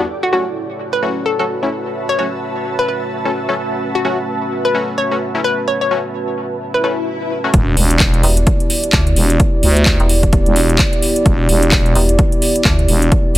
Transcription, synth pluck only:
0, 0, Header, 1, 2, 480
1, 0, Start_track
1, 0, Tempo, 465116
1, 98, Time_signature, 4, 2, 24, 8
1, 13805, End_track
2, 0, Start_track
2, 0, Title_t, "Synth pluck"
2, 0, Program_c, 0, 84
2, 238, Note_on_c, 0, 66, 88
2, 302, Note_off_c, 0, 66, 0
2, 337, Note_on_c, 0, 66, 75
2, 428, Note_off_c, 0, 66, 0
2, 959, Note_on_c, 0, 71, 90
2, 1094, Note_off_c, 0, 71, 0
2, 1297, Note_on_c, 0, 69, 84
2, 1388, Note_off_c, 0, 69, 0
2, 1439, Note_on_c, 0, 69, 79
2, 1502, Note_off_c, 0, 69, 0
2, 2158, Note_on_c, 0, 73, 94
2, 2222, Note_off_c, 0, 73, 0
2, 2257, Note_on_c, 0, 73, 74
2, 2347, Note_off_c, 0, 73, 0
2, 2878, Note_on_c, 0, 71, 90
2, 2942, Note_off_c, 0, 71, 0
2, 2977, Note_on_c, 0, 71, 76
2, 3067, Note_off_c, 0, 71, 0
2, 4077, Note_on_c, 0, 66, 95
2, 4142, Note_off_c, 0, 66, 0
2, 4177, Note_on_c, 0, 66, 75
2, 4267, Note_off_c, 0, 66, 0
2, 4798, Note_on_c, 0, 71, 90
2, 4934, Note_off_c, 0, 71, 0
2, 5138, Note_on_c, 0, 73, 90
2, 5304, Note_off_c, 0, 73, 0
2, 5618, Note_on_c, 0, 71, 94
2, 5784, Note_off_c, 0, 71, 0
2, 5858, Note_on_c, 0, 73, 92
2, 5948, Note_off_c, 0, 73, 0
2, 5999, Note_on_c, 0, 73, 78
2, 6062, Note_off_c, 0, 73, 0
2, 6959, Note_on_c, 0, 71, 84
2, 7022, Note_off_c, 0, 71, 0
2, 7057, Note_on_c, 0, 71, 75
2, 7148, Note_off_c, 0, 71, 0
2, 13805, End_track
0, 0, End_of_file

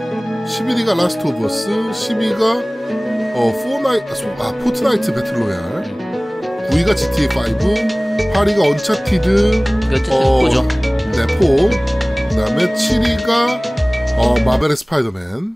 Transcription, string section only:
0, 0, Header, 1, 2, 480
1, 0, Start_track
1, 0, Tempo, 588235
1, 1641, Time_signature, 4, 2, 24, 8
1, 11926, End_track
2, 0, Start_track
2, 0, Title_t, "String section"
2, 0, Program_c, 0, 48
2, 0, Note_on_c, 0, 47, 66
2, 0, Note_on_c, 0, 52, 59
2, 0, Note_on_c, 0, 57, 58
2, 0, Note_on_c, 0, 80, 74
2, 1606, Note_off_c, 0, 57, 0
2, 1607, Note_off_c, 0, 47, 0
2, 1607, Note_off_c, 0, 52, 0
2, 1607, Note_off_c, 0, 80, 0
2, 1638, Note_on_c, 0, 49, 72
2, 1638, Note_on_c, 0, 59, 62
2, 1639, Note_on_c, 0, 66, 58
2, 1639, Note_on_c, 0, 69, 69
2, 3541, Note_off_c, 0, 66, 0
2, 3559, Note_on_c, 0, 52, 59
2, 5447, Note_off_c, 0, 49, 0
2, 5447, Note_off_c, 0, 59, 0
2, 5447, Note_off_c, 0, 69, 0
2, 5461, Note_off_c, 0, 52, 0
2, 5479, Note_on_c, 0, 49, 73
2, 5479, Note_on_c, 0, 57, 69
2, 5480, Note_on_c, 0, 63, 77
2, 11926, Note_off_c, 0, 49, 0
2, 11926, Note_off_c, 0, 57, 0
2, 11926, Note_off_c, 0, 63, 0
2, 11926, End_track
0, 0, End_of_file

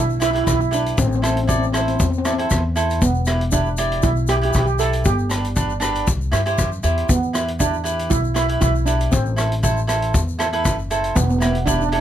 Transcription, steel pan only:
0, 0, Header, 1, 2, 480
1, 0, Start_track
1, 0, Key_signature, 1, "minor"
1, 0, Tempo, 509338
1, 919, Time_signature, 4, 2, 24, 8
1, 11310, End_track
2, 0, Start_track
2, 0, Title_t, "Steel pan"
2, 0, Program_c, 0, 114
2, 0, Note_on_c, 0, 64, 106
2, 188, Note_off_c, 0, 64, 0
2, 210, Note_on_c, 0, 64, 113
2, 273, Note_off_c, 0, 64, 0
2, 288, Note_on_c, 0, 64, 83
2, 344, Note_off_c, 0, 64, 0
2, 355, Note_on_c, 0, 64, 90
2, 404, Note_off_c, 0, 64, 0
2, 416, Note_on_c, 0, 64, 84
2, 479, Note_off_c, 0, 64, 0
2, 498, Note_on_c, 0, 64, 92
2, 559, Note_off_c, 0, 64, 0
2, 573, Note_on_c, 0, 64, 80
2, 627, Note_off_c, 0, 64, 0
2, 700, Note_on_c, 0, 62, 88
2, 913, Note_off_c, 0, 62, 0
2, 928, Note_on_c, 0, 60, 88
2, 993, Note_off_c, 0, 60, 0
2, 1016, Note_on_c, 0, 60, 70
2, 1072, Note_off_c, 0, 60, 0
2, 1088, Note_on_c, 0, 60, 72
2, 1135, Note_off_c, 0, 60, 0
2, 1146, Note_on_c, 0, 60, 59
2, 1196, Note_off_c, 0, 60, 0
2, 1208, Note_on_c, 0, 60, 64
2, 1272, Note_off_c, 0, 60, 0
2, 1283, Note_on_c, 0, 60, 55
2, 1342, Note_off_c, 0, 60, 0
2, 1352, Note_on_c, 0, 60, 65
2, 1411, Note_off_c, 0, 60, 0
2, 1423, Note_on_c, 0, 60, 54
2, 1480, Note_off_c, 0, 60, 0
2, 1491, Note_on_c, 0, 60, 66
2, 1554, Note_off_c, 0, 60, 0
2, 1567, Note_on_c, 0, 60, 56
2, 1614, Note_off_c, 0, 60, 0
2, 1625, Note_on_c, 0, 60, 66
2, 1691, Note_off_c, 0, 60, 0
2, 1705, Note_on_c, 0, 60, 52
2, 1759, Note_off_c, 0, 60, 0
2, 1770, Note_on_c, 0, 60, 62
2, 1831, Note_off_c, 0, 60, 0
2, 1845, Note_on_c, 0, 60, 54
2, 1904, Note_off_c, 0, 60, 0
2, 1915, Note_on_c, 0, 60, 66
2, 1975, Note_off_c, 0, 60, 0
2, 1986, Note_on_c, 0, 60, 58
2, 2047, Note_off_c, 0, 60, 0
2, 2058, Note_on_c, 0, 60, 70
2, 2114, Note_off_c, 0, 60, 0
2, 2126, Note_on_c, 0, 60, 61
2, 2189, Note_off_c, 0, 60, 0
2, 2199, Note_on_c, 0, 60, 79
2, 2261, Note_off_c, 0, 60, 0
2, 2846, Note_on_c, 0, 59, 103
2, 3290, Note_off_c, 0, 59, 0
2, 3317, Note_on_c, 0, 62, 92
2, 3765, Note_off_c, 0, 62, 0
2, 3799, Note_on_c, 0, 64, 97
2, 4041, Note_on_c, 0, 67, 111
2, 4047, Note_off_c, 0, 64, 0
2, 4101, Note_off_c, 0, 67, 0
2, 4112, Note_on_c, 0, 67, 79
2, 4181, Note_off_c, 0, 67, 0
2, 4193, Note_on_c, 0, 67, 86
2, 4237, Note_off_c, 0, 67, 0
2, 4248, Note_on_c, 0, 67, 74
2, 4308, Note_off_c, 0, 67, 0
2, 4319, Note_on_c, 0, 67, 86
2, 4379, Note_off_c, 0, 67, 0
2, 4390, Note_on_c, 0, 67, 79
2, 4463, Note_off_c, 0, 67, 0
2, 4519, Note_on_c, 0, 69, 99
2, 4743, Note_off_c, 0, 69, 0
2, 4763, Note_on_c, 0, 67, 104
2, 6163, Note_off_c, 0, 67, 0
2, 6689, Note_on_c, 0, 59, 101
2, 7130, Note_off_c, 0, 59, 0
2, 7168, Note_on_c, 0, 62, 102
2, 7635, Note_on_c, 0, 64, 107
2, 7657, Note_off_c, 0, 62, 0
2, 7865, Note_off_c, 0, 64, 0
2, 7876, Note_on_c, 0, 64, 109
2, 7985, Note_off_c, 0, 64, 0
2, 8114, Note_on_c, 0, 64, 108
2, 8346, Note_on_c, 0, 62, 94
2, 8363, Note_off_c, 0, 64, 0
2, 8457, Note_off_c, 0, 62, 0
2, 8592, Note_on_c, 0, 60, 103
2, 9997, Note_off_c, 0, 60, 0
2, 10513, Note_on_c, 0, 59, 103
2, 10580, Note_off_c, 0, 59, 0
2, 10591, Note_on_c, 0, 59, 80
2, 10641, Note_off_c, 0, 59, 0
2, 10653, Note_on_c, 0, 59, 82
2, 10718, Note_off_c, 0, 59, 0
2, 10730, Note_on_c, 0, 59, 76
2, 10784, Note_off_c, 0, 59, 0
2, 10795, Note_on_c, 0, 59, 84
2, 10856, Note_off_c, 0, 59, 0
2, 10868, Note_on_c, 0, 59, 69
2, 10940, Note_off_c, 0, 59, 0
2, 10985, Note_on_c, 0, 62, 102
2, 11059, Note_off_c, 0, 62, 0
2, 11071, Note_on_c, 0, 62, 71
2, 11129, Note_off_c, 0, 62, 0
2, 11141, Note_on_c, 0, 62, 92
2, 11196, Note_off_c, 0, 62, 0
2, 11207, Note_on_c, 0, 62, 74
2, 11275, Note_off_c, 0, 62, 0
2, 11310, End_track
0, 0, End_of_file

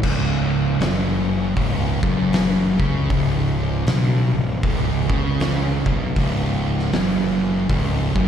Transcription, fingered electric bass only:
0, 0, Header, 1, 2, 480
1, 0, Start_track
1, 0, Tempo, 766284
1, 19, Time_signature, 4, 2, 24, 8
1, 5183, End_track
2, 0, Start_track
2, 0, Title_t, "Fingered electric bass"
2, 0, Program_c, 0, 33
2, 21, Note_on_c, 0, 25, 106
2, 476, Note_off_c, 0, 25, 0
2, 502, Note_on_c, 0, 30, 108
2, 956, Note_off_c, 0, 30, 0
2, 984, Note_on_c, 0, 25, 99
2, 1251, Note_off_c, 0, 25, 0
2, 1271, Note_on_c, 0, 30, 98
2, 1725, Note_off_c, 0, 30, 0
2, 1752, Note_on_c, 0, 37, 92
2, 1928, Note_off_c, 0, 37, 0
2, 1941, Note_on_c, 0, 25, 103
2, 2396, Note_off_c, 0, 25, 0
2, 2421, Note_on_c, 0, 35, 110
2, 2689, Note_off_c, 0, 35, 0
2, 2713, Note_on_c, 0, 25, 86
2, 2889, Note_off_c, 0, 25, 0
2, 2902, Note_on_c, 0, 25, 104
2, 3170, Note_off_c, 0, 25, 0
2, 3190, Note_on_c, 0, 37, 106
2, 3645, Note_off_c, 0, 37, 0
2, 3671, Note_on_c, 0, 35, 92
2, 3848, Note_off_c, 0, 35, 0
2, 3860, Note_on_c, 0, 25, 91
2, 4315, Note_off_c, 0, 25, 0
2, 4341, Note_on_c, 0, 30, 106
2, 4795, Note_off_c, 0, 30, 0
2, 4820, Note_on_c, 0, 25, 104
2, 5089, Note_off_c, 0, 25, 0
2, 5109, Note_on_c, 0, 30, 97
2, 5183, Note_off_c, 0, 30, 0
2, 5183, End_track
0, 0, End_of_file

